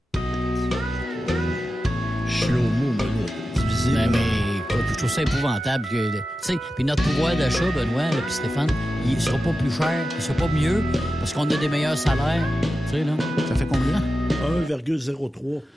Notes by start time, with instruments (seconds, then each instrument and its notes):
0.14 picked electric bass B1, steel-string acoustic guitar B2 F#3 B3 D#4 F#4, pedal steel guitar D#5, kick, ride
0.71 steel-string acoustic guitar F#3 B3 D#4 F#4, pedal steel guitar B4, cross-stick, ride
1.00 steel-string acoustic guitar B3 D#4 F#4
1.14 pedal steel guitar A4
1.27 picked electric bass E2, steel-string acoustic guitar F#3 B3 D#4 F#4, pedal steel guitar B4, cross-stick, ride
1.84 picked electric bass A1, steel-string acoustic guitar A2 E3 B3 C#4 E4, pedal steel guitar C#5, kick, ride
2.41 steel-string acoustic guitar E3 B3 C#4 E4, cross-stick, ride
2.98 picked electric bass A1, steel-string acoustic guitar E3 B3 C#4, cross-stick, ride
3.02 steel-string acoustic guitar E4
3.28 ride
3.56 picked electric bass E1, steel-string acoustic guitar E2 B2 F#3 G#3 B3 E4, pedal steel guitar E5, kick, ride
4.13 steel-string acoustic guitar F#3 G#3 B3 E4, pedal steel guitar C#5, cross-stick, ride
4.70 picked electric bass G#1, steel-string acoustic guitar F#3 G#3 B3 E4, pedal steel guitar D#5, cross-stick, ride
5.00 pedal steel guitar E5
5.26 pedal steel guitar F#5, kick, crash
5.84 pedal steel guitar E5
6.43 pedal steel guitar B4
6.97 picked electric bass B1, steel-string acoustic guitar B2 F#3 B3 D#4 F#4, pedal steel guitar D#5, kick, crash
7.54 steel-string acoustic guitar F#3 B3 D#4, pedal steel guitar D#5, cross-stick, ride
7.59 steel-string acoustic guitar F#4
7.81 steel-string acoustic guitar B3 D#4 F#4
8.09 steel-string acoustic guitar F#3 B3 D#4 F#4, cross-stick, ride
8.15 pedal steel guitar B4
8.39 steel-string acoustic guitar B3 D#4 F#4
8.66 picked electric bass A1, steel-string acoustic guitar A2 E3 B3 C#4 E4, pedal steel guitar C#5, kick, ride
9.24 steel-string acoustic guitar E3 B3 C#4 E4, cross-stick, ride
9.53 steel-string acoustic guitar B3 C#4 E4
9.81 steel-string acoustic guitar E3 B3 C#4 E4, pedal steel guitar B4, cross-stick, ride
10.10 ride
10.38 picked electric bass E1, steel-string acoustic guitar E2 B2 F#3 G#3 B3 E4, pedal steel guitar E5, kick, ride
10.94 steel-string acoustic guitar F#3 G#3 B3 E4, snare, ride
10.98 pedal steel guitar E5
11.50 steel-string acoustic guitar F#3 G#3 B3, pedal steel guitar D#5, snare, ride
11.55 steel-string acoustic guitar E4
11.78 steel-string acoustic guitar F#3 G#3 B3 E4
12.06 picked electric bass A1, steel-string acoustic guitar A2 E3 B3 C#4 E4, kick, ride
12.11 pedal steel guitar C#5
12.37 pedal steel guitar C#5
12.62 steel-string acoustic guitar E3 B3 C#4 E4, snare, ride
12.89 steel-string acoustic guitar B3 C#4 E4
13.19 steel-string acoustic guitar E3 B3 C#4 E4, pedal steel guitar B4, snare
13.37 snare
13.47 steel-string acoustic guitar B3 C#4 E4
13.56 kick
13.74 picked electric bass B1, steel-string acoustic guitar B2 F#3 B3 D#4 F#4, pedal steel guitar D#5, kick, ride
14.30 steel-string acoustic guitar F#3 B3 D#4 F#4, pedal steel guitar D#5, snare, ride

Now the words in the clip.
C'est pas toi, là. Slow-mo, moi, là, là, divisé Mais, par... mais écoute, je trouve ça épouvantable que, tu sais, puis notre pouvoir d'achat, Benoît, là, puis Stéphane, il sera pas plus cher, il sera pas mieux, parce qu'on a des meilleurs salaires, tu sais, là. Ça fait combien? 1,03.